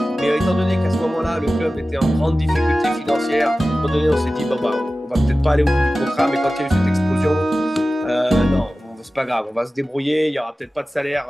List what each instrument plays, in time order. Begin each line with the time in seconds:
Already playing: accordion B3, nylon-string guitar B3 C#4 F4, mandolin D#5
0.18 accordion A#3, mandolin C#5
0.40 upright bass F#2, nylon-string guitar F#3, riq
0.70 riq
0.93 nylon-string guitar D#4 F#4 A#4, riq
1.23 upright bass F#2
1.46 upright bass F2, nylon-string guitar D#4 F#4 A#4, riq
1.77 upright bass D#2
2.01 upright bass D#2, nylon-string guitar D#3, riq
2.49 accordion F#4, mandolin A#5
2.54 nylon-string guitar D#4 F4 A#4, accordion F4, mandolin G#5, riq
2.84 accordion D#4, mandolin F#5, riq
3.07 accordion A#3, nylon-string guitar D#4 F4 A#4, mandolin F5
3.15 mandolin F5
3.24 mandolin F5
3.32 mandolin F5
3.40 mandolin F5
3.46 mandolin F5
3.59 upright bass D#2, nylon-string guitar D#3, accordion B3, mandolin D#5, riq
3.88 accordion A#3, mandolin C#5
4.11 accordion G#3, nylon-string guitar B3 F#4 G#4, mandolin B4, riq
4.20 mandolin B4
4.27 mandolin B4
4.36 mandolin B4, riq
4.43 mandolin B4
4.50 mandolin B4
4.58 nylon-string guitar B3, mandolin B4
4.62 nylon-string guitar F#4 G#4, mandolin B4
4.72 mandolin B4
5.15 upright bass C#2, nylon-string guitar C#3, riq
5.66 nylon-string guitar C#4 F4 B4, accordion F4, mandolin G#5, riq
5.95 accordion D#4, mandolin F#5, riq
6.07 accordion B3, mandolin D#5
6.18 nylon-string guitar C#4 F4 B4, accordion C#4, mandolin F5
6.27 mandolin F5
6.36 mandolin F5
6.44 mandolin F5
6.50 mandolin F5
6.57 mandolin F5
6.70 upright bass F#2, nylon-string guitar F#3, accordion D#4, mandolin F#5, riq
6.99 riq
7.23 nylon-string guitar D#4 F#4 A#4, riq
7.52 riq
7.76 nylon-string guitar D#4 F#4 A#4, riq
8.30 upright bass F#1, nylon-string guitar F#2 C#3 F#3 C#4 D#4 A#4, accordion A#4, mandolin C#5, riq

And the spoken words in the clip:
Mais étant donné qu'à ce moment-là, le club était en grande difficulté financière, à donné, on s'est dit, bon, bah, on va peut-être pas aller au bout du contrat. Mais quand il y a eu cette explosion, euh, non, c'est pas grave, on va se débrouiller. Il y aura peut-être pas de salaire.